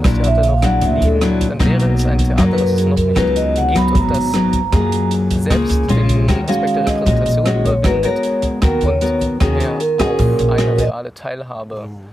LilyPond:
<<
  \new Staff \with { instrumentName = "Vibraphone" } { \time 4/4 \key ees \minor \tempo 4 = 154 r8 fes''8 f''8 ges''8 fes''8 a'8 r4 | r2 \tuplet 3/2 { ais'8 b'8 ais'8 } aes'8 ais'8 | ces''8 ees''8 ges''8 ces'''8 bes''2~ | bes''4 r2. |
r8 f''4 ees''8 ees''4. des''8 | ces''8 des''4 r8 bes'8 des''4 r8 | r4 bes'4 bes'4. ees''8 | }
  \new Staff \with { instrumentName = "Nylon-string guitar" } { \time 4/4 \key ees \minor << { <ges d' fes'>4 r8 <ges d' fes'>4. <ges d' fes'>8 r8 | <fis ais dis'>2 <fis ais dis'>4. r8 | <ges ces' ees'>4. <ges ces' ees'>4. <ges ces' ees'>8 r8 | <bes f' aes'>2 <bes f' aes'>4 <aes des' f'>4 |
<aes des' ges'>8 <aes des' ges'>4. <aes des' ges'>8 r8 <aes des' ges'>8 r8 | <ces' ges' bes'>8 <ces' ges' bes'>4. <ces' ges' bes'>8 r8 <ces' ges' bes'>4 | <des' ges' aes'>4 r8 <des' ges' aes'>4. <des' ges' aes'>8 r8 | } \\ { bes,2 bes,2 | b,2 fis,2 | des2 aes,2 | ges2 des4 r4 |
ees2 bes,2 | aes2 ees2 | ees2 bes,2 | } >> }
  \new Staff \with { instrumentName = "Upright bass" } { \clef bass \time 4/4 \key ees \minor bes,,2 d,8 d,4. | b,,2 fis,8 fis,4. | des,2 aes,,8 aes,,4. | ges,2 des,8 des,8 bes,,4 |
ees,8 r4. bes,,8 bes,,4. | aes,,8 r4. ees,8 ees,4. | ees,8 r4. bes,,8 bes,,4. | }
  \new DrumStaff \with { instrumentName = "Drums" } \drummode { \time 4/4 <hh bd ss>8 hh8 hh8 <hh bd ss>8 <hh bd>8 hh8 <hh ss>8 <hh bd>8 | <hh bd ss>8 hh8 hh8 <hh bd>8 <hh bd ss>8 hh8 hh8 <hh bd>8 | <hh bd ss>8 hh8 hh8 <hh bd ss>8 <hh bd>8 hh8 <hh ss>8 <hh bd>8 | <hh bd ss>8 hh8 hh8 <hh bd>8 <hh bd ss>8 hh8 hh8 <hh bd>8 |
<hh bd ss>8 hh8 hh8 <hh bd ss>8 <hh bd>8 hh8 <hh ss>8 <hh bd>8 | <hh bd ss>8 hh8 hh8 <hh bd>8 <hh bd ss>8 hh8 hh8 <hh bd>8 | <hh bd ss>8 hh8 hh8 <hh bd ss>8 <hh bd>8 hh8 <hh ss>8 <hh bd>8 | }
>>